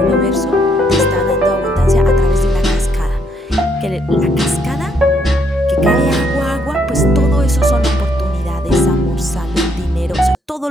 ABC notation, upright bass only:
X:1
M:4/4
L:1/8
Q:"Swing" 1/4=70
K:Am
V:1 name="Upright bass" clef=bass
A,,,2 G,,,2 E,,,3 z | D,,3 D,, _D,,4 | C,,4 A,,,2- (3A,,, ^C,, ^B,,, |]